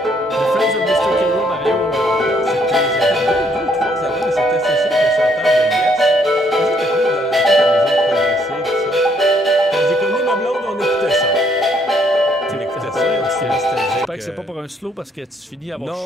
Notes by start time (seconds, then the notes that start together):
0.04 E4 A4 C5 E5 A5
0.31 E4 C5 E5 A5
0.45 E4 C5 A5
0.58 E4 A4 C5 E5 A5
0.85 E4 C5 D5 E5 A5
0.98 E4 C5 A5
1.11 E4 A4 C5 E5 A5
1.38 E4 C5 E5 A5
1.52 E4 C5 A5
1.64 E4 A4 C5 E5 A5
1.92 E4 A4 C5 E5 A5
2.06 E4 C5 A5
2.20 E4 G4 B4 E5 G5
2.45 E4 B4 E5 G5
2.61 E4 B4 G5
2.67 G5
2.72 E4 G4 B4 E5 G5
3.00 E4 B4 D5 E5 G5
3.13 E4 B4 G5
3.27 E4 G4 B4 E5 G5
3.54 E4 B4 E5 G5
3.68 E4 B4 G5
3.81 E4 G4 B4 E5 G5
4.02 D5
4.08 E4 B4 E5 G5
4.22 E4 B4 G5
4.36 B4 D#5 F#5
4.62 B4 D5 D#5 F#5
4.76 D#5 F#5
4.90 B4 D#5 F#5
5.17 B4 D#5 F#5
5.29 D#5 F#5
5.43 B4 D#5 F#5
5.70 B4 D#5 F#5
5.85 D#5 F#5
5.98 B4 D5 D#5 F#5
6.24 A4 B4 D#5 F#5
6.37 D#5 F#5
6.51 E4 G4 A4 B4 E5 G5
6.78 E4 B4 E5 G5
6.91 E4 B4 G5
7.04 E4 G4 B4 E5 G5
7.31 E4 B4 E5 G5
7.45 E4 B4 D5 G5
7.58 E4 G4 B4 E5 G5
7.84 E4 B4 D5 E5 G5
7.98 E4 B4 G5
8.11 E4 G4 B4 E5 G5
8.38 E4 B4 E5 G5
8.52 E4 B4 G5
8.65 E4 G4 A4 B4 E5 G5
8.91 E4 B4 E5 G5
9.05 E4 B4 G5
9.18 E4 G4 B4 D5 E5 G5
9.45 E4 B4 D5 E5 G5
9.59 E4 B4 G5
9.71 G4 B4 D5 G5 B5
10.00 B4 D5 G5 B5
10.13 B4 D5 B5
10.27 G4 B4 D5 G5 B5
10.54 B4 D5 G5 B5
10.67 B4 D5 B5
10.80 E4 G4 B4 E5 G5
11.06 E4 B4 D5 E5 G5
11.21 E4 B4 G5
11.34 E4 G4 B4 E5 G5
11.60 E4 B4 E5 G5
11.73 E4 B4 G5
11.87 E4 G4 C5 D5 E5 G5
12.13 E4 C5 E5 G5
12.27 E4 C5 G5
12.41 E4 G4 C5 E5 G5
12.67 E4 C5 E5 G5
12.80 E4 C5 G5
12.95 E4 G4 B4 E5 G5
13.22 E4 B4 E5 G5
13.35 E4 B4 G5
13.49 E4 G4 B4 E5 G5
13.63 G5
13.76 E4 B4 E5 G5 A5
13.89 E4 B4 G5